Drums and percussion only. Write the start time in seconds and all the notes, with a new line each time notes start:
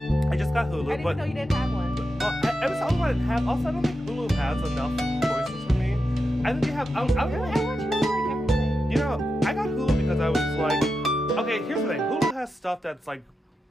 1.50 kick, ride
1.97 ride
2.44 snare, ride
2.67 ride
2.90 kick, ride
3.37 ride
3.84 snare, ride
4.07 ride
4.30 kick, ride
4.77 ride
5.23 snare, ride
5.47 ride
5.70 kick, ride
6.16 ride
6.63 snare, ride
6.86 ride
7.08 kick, closed hi-hat
7.56 snare, closed hi-hat
8.02 snare, closed hi-hat
8.49 kick, closed hi-hat
8.96 snare, closed hi-hat
9.42 snare, closed hi-hat
9.88 kick, closed hi-hat
10.35 snare, closed hi-hat
10.82 snare, closed hi-hat
12.22 snare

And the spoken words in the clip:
I just got Hulu, I didn't but even know you didn't have one. But, well, I, I was the only one I didn't have. Also, I don't think Hulu has enough choices for me. I think they have. I don't, I don't really, know. I watch Hulu like every day. you know, I got Hulu because I was like, Okay, here's the thing. Hulu has stuff that's like